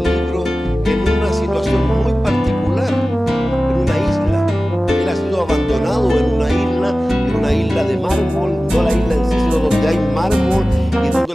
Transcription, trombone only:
0.00 0.26 F3 medium
0.27 0.82 F3 medium
1.29 1.46 A3 medium
1.48 1.84 G3 medium
1.88 2.30 A3 medium
2.29 2.70 B3 medium
2.69 2.88 C4 medium
2.89 3.10 C4 medium
3.09 3.48 A#3 loud
3.49 3.90 C4 medium
3.89 4.32 D4 medium
4.30 4.52 E4 loud
4.51 4.69 G3 medium
4.70 5.12 F3 medium
5.10 5.42 G3 medium
5.70 5.92 A3 medium
5.91 6.33 B3 loud
6.32 6.53 A3 medium
6.51 7.30 B3 loud
7.31 7.72 A3 medium
7.71 7.93 G3 medium
7.91 8.31 F#3 medium
8.32 8.68 G3 medium
8.73 9.14 A3 medium
9.12 9.54 B3 medium
9.53 9.92 C4 medium
9.93 10.48 C4 medium
10.94 11.11 A#3 medium
11.14 11.25 C4 loud

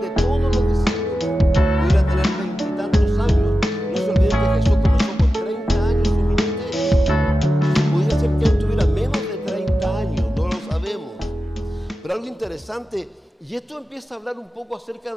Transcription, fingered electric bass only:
0.18 0.83 E1 loud
1.41 1.54 E1 medium
1.57 1.87 D2 loud
1.91 2.22 C#2 medium
2.94 3.59 F#1 loud
4.16 4.30 A1 medium
4.32 4.63 A1 loud
4.66 4.97 G#1 medium
5.70 6.35 E1 loud
6.92 7.06 E1 medium
7.08 7.25 D2 loud
7.28 7.41 D2 loud
7.43 7.73 D3 loud
7.77 8.08 D3 loud
8.12 8.42 D2 medium
8.46 9.10 F#1 loud
9.68 9.82 A1 medium
9.84 10.15 A1 loud
10.18 10.49 G#1 medium
11.22 11.86 E1 loud
12.44 12.57 E1 medium
12.60 12.91 D2 loud
12.94 13.25 C#2 medium

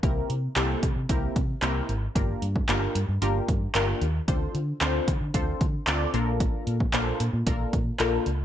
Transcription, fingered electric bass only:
0.03 0.20 C2 loud
0.30 0.47 C3 loud
0.56 0.73 C2 loud
0.83 0.91 C3 loud
0.96 1.05 C3 loud
1.09 1.27 C2 loud
1.36 1.53 C3 loud
1.62 1.80 C2 loud
1.89 2.06 G#1 medium
2.16 2.33 G1 loud
2.42 2.59 G2 loud
2.69 2.86 G1 loud
2.95 3.04 G2 loud
3.09 3.17 G2 loud
3.22 3.39 G1 loud
3.48 3.66 G2 loud
3.75 3.92 G1 loud
4.01 4.19 D#2 medium
4.28 4.45 D2 loud
4.55 4.72 D3 medium
4.81 4.98 D2 loud
5.08 5.16 D3 loud
5.21 5.30 D3 loud
5.34 5.52 D2 loud
5.61 5.78 D3 loud
5.87 6.04 D2 loud
6.14 6.48 A#1 loud
6.67 6.84 A#2 loud
6.93 7.11 A#1 loud
7.20 7.29 A#2 loud
7.33 7.42 A#2 loud
7.47 7.64 A#1 loud
7.73 7.90 A#2 loud
8.00 8.17 A#1 loud
8.26 8.43 C#2 medium

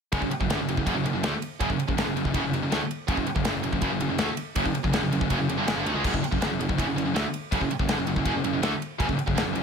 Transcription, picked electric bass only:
0.12 0.21 F#1 medium
0.22 0.30 F#1 medium
0.31 muted picked electric bass stroke soft
0.40 0.49 F#1 medium
0.50 0.58 G1 loud
0.59 0.68 F#1 medium
0.68 0.77 F#1 medium
0.77 0.86 F#1 medium
0.86 0.95 F#1 medium
0.95 1.04 F#1 medium
1.05 1.14 F#1 medium
1.14 1.23 F#1 medium
1.23 1.32 D2 medium
1.60 1.69 F#1 medium
1.70 1.78 F#1 medium
1.78 muted picked electric bass stroke soft
1.89 1.96 F#1 medium
1.96 2.04 G1 loud
2.05 2.14 F#1 medium
2.15 2.24 F#1 medium
2.25 2.34 F#1 medium
2.34 2.42 F#1 medium
2.42 2.52 F#1 medium
2.52 2.61 F#1 medium
2.62 2.70 F#1 medium
2.71 2.80 D2 medium
3.08 3.17 F#1 medium
3.18 3.26 F#1 medium
3.27 muted picked electric bass stroke soft
3.36 3.45 F#1 medium
3.46 3.54 G1 loud
3.55 3.63 F#1 medium
3.64 3.72 F#1 medium
3.72 3.81 F#1 medium
3.82 3.91 F#1 loud
3.92 4.01 F#1 medium
4.01 4.10 F#1 medium
4.11 4.19 F#1 medium
4.20 4.28 D2 medium
4.56 4.65 F#1 loud
4.66 4.75 F#1 medium
4.75 muted picked electric bass stroke soft
4.84 4.92 F#1 medium
4.93 5.01 G1 medium
5.02 5.11 F#1 medium
5.11 5.20 F#1 medium
5.21 5.30 F#1 medium
5.30 5.39 F#1 medium
5.39 5.48 F#1 medium
5.49 5.57 F#1 medium
5.57 5.67 G1 medium
5.68 5.75 F#1 medium
5.76 5.85 G1 medium
5.86 5.94 D2 medium
5.95 6.04 C#2 medium
6.04 6.13 F#1 medium
6.14 6.23 F#1 medium
6.23 muted picked electric bass stroke soft
6.32 6.41 F#1 medium
6.42 6.50 G1 loud
6.50 6.59 F#1 medium
6.59 6.68 F#1 medium
6.69 6.78 F#1 medium
6.79 6.86 F#1 loud
6.86 6.95 F#1 medium
6.95 7.04 F#1 medium
7.05 7.14 F#1 medium
7.14 7.24 D2 medium
7.52 7.60 F#1 medium
7.61 7.70 F#1 medium
7.70 muted picked electric bass stroke soft
7.79 7.88 F#1 medium
7.88 7.98 G1 loud
7.98 8.06 F#1 medium
8.07 8.16 F#1 medium
8.16 8.25 F#1 medium
8.25 8.34 F#1 medium
8.35 8.43 F#1 medium
8.44 8.53 F#1 medium
8.54 8.62 F#1 medium
8.62 8.72 D2 medium
9.00 9.08 F#1 medium
9.09 9.17 F#1 medium
9.18 muted picked electric bass stroke soft
9.27 9.36 F#1 medium
9.37 9.45 G1 medium
9.45 9.55 F#1 medium
9.55 9.63 F#1 medium

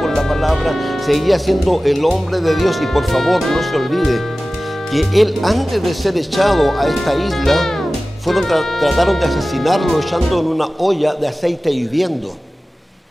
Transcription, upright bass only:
0.00 0.14 G1 medium
0.15 0.62 F1 medium
0.63 1.11 A1 medium
1.12 1.60 C#2 medium
1.61 2.09 E2 medium
2.10 2.57 F#2 loud
2.58 3.06 G#2 medium
3.07 3.38 A#2 medium
3.41 muted upright bass stroke soft
3.55 4.03 C3 medium
4.04 4.52 A#2 medium
4.53 5.00 G#2 medium
5.02 5.49 G2 medium
5.50 5.97 F2 medium
5.98 6.46 D#2 medium
6.47 6.95 A#1 medium
6.96 7.43 C2 medium
7.44 7.92 D#2 medium
7.93 8.40 G#1 medium
8.41 8.89 A#1 medium
8.90 9.37 C#2 medium
9.38 9.86 D#2 medium
9.87 10.20 F2 medium
10.21 10.35 G#1 medium

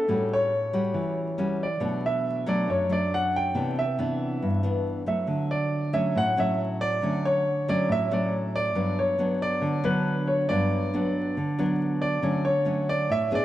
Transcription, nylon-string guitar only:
0.08 0.93 A2 medium
0.08 0.52 G3 medium
0.08 0.52 C#4 soft
0.08 0.52 F#4 medium
0.73 1.35 G3 medium
0.73 1.35 C#4 medium
0.73 1.36 F#4 medium
0.94 1.80 E3 medium
1.38 1.67 G3 medium
1.38 1.67 C#4 medium
1.38 1.67 F#4 medium
1.80 2.66 B2 medium
1.80 2.43 F#3 medium
1.80 2.43 A3 medium
1.80 2.43 D4 medium
2.46 2.87 F#3 medium
2.46 2.87 A3 medium
2.46 2.87 D4 medium
2.68 3.53 F#2 medium
2.90 3.52 F#3 medium
2.90 3.52 A3 medium
2.90 3.52 D4 medium
3.55 4.40 C3 medium
3.55 3.83 E3 medium
3.55 3.83 B3 medium
3.55 3.83 D4 medium
3.99 4.61 E3 medium
3.99 4.61 B3 medium
3.99 4.61 D4 medium
4.42 5.27 G2 medium
4.63 5.04 E3 medium
4.63 5.04 B3 medium
4.63 5.04 D4 medium
5.06 5.90 F#3 medium
5.06 5.91 A3 medium
5.27 6.13 D3 medium
5.93 6.34 F#3 medium
5.93 6.34 A3 medium
5.93 6.34 C#4 medium
6.15 7.00 A2 medium
6.37 6.99 F#3 medium
6.37 6.99 A3 medium
6.37 6.99 C#4 medium
7.02 7.87 D3 medium
7.02 7.46 F#3 medium
7.02 7.46 A3 medium
7.02 7.46 C#4 medium
7.68 8.08 F#3 medium
7.68 8.08 A3 medium
7.68 8.08 C#4 medium
7.89 8.74 A2 medium
8.11 8.73 F#3 medium
8.11 8.73 A3 medium
8.11 8.73 C#4 medium
8.75 9.60 G2 medium
8.75 9.16 F#3 medium
8.75 9.16 B3 medium
8.75 9.16 D4 medium
9.18 9.81 F#3 medium
9.18 9.81 B3 medium
9.18 9.81 D4 medium
9.61 10.47 D3 medium
9.84 10.46 F#3 medium
9.84 10.46 B3 medium
9.84 10.46 D4 medium
10.50 11.34 G2 medium
10.50 10.90 F#3 soft
10.50 10.90 B3 medium
10.50 10.90 D4 medium
10.94 11.37 F#3 medium
10.94 11.37 B3 medium
10.94 11.37 D4 medium
11.37 12.21 D3 medium
11.59 12.20 F#3 medium
11.59 12.20 B3 medium
11.59 12.20 D4 medium
12.22 13.08 D3 medium
12.22 12.51 F#3 soft
12.22 12.51 A3 medium
12.22 12.51 C#4 medium
12.65 13.09 F#3 medium
12.65 13.10 A3 medium
12.65 13.10 C#4 medium
13.09 13.44 A2 medium
13.31 13.44 B3 medium
13.31 13.44 D4 medium
13.31 13.44 G#4 medium

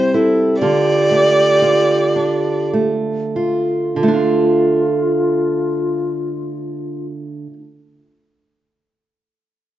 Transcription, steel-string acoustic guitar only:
0.00 0.61 C3 medium
0.00 0.70 G3 soft
0.00 0.70 C4 soft
0.00 0.13 E4 medium
0.14 0.60 E4 soft
0.62 3.96 D3 medium
0.62 1.62 F4 soft
1.11 2.73 A3 soft
1.62 3.35 F4 soft
2.16 4.08 D4 soft
2.73 4.03 A3 soft
3.36 4.13 F4 soft
3.96 7.46 D3 medium
4.03 7.53 A3 medium
4.08 7.58 D4 medium
4.14 7.64 F4 medium

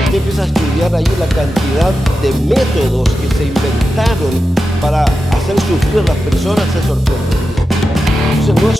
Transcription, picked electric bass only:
0.06 0.27 D1 medium
0.32 0.52 D2 medium
0.56 0.76 D1 medium
0.81 1.01 A1 medium
1.06 1.47 D1 medium
1.57 1.77 D1 medium
1.81 2.02 C2 medium
2.07 2.27 D1 medium
2.32 2.52 D2 medium
2.56 2.77 D1 medium
2.82 3.02 A1 medium
3.06 3.47 D1 medium
3.56 3.77 D1 medium
3.81 4.02 F1 medium
4.06 4.27 F1 medium
4.32 4.53 F2 medium
4.57 4.77 F1 medium
4.82 5.02 C2 medium
5.07 5.48 F1 medium
5.56 5.77 F1 medium
5.82 6.03 D2 medium
6.07 6.28 F1 medium
6.33 6.53 F2 medium
6.58 6.78 F1 medium
6.83 7.03 C2 medium
7.58 7.78 F1 medium
7.82 8.03 D2 medium
8.07 8.28 D1 medium
8.32 8.53 D2 medium
8.59 8.76 D1 medium

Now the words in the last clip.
usted empieza a estudiar allí la cantidad de métodos que se inventaron para hacer sufrir a las personas, se sorprendería. Entonces no es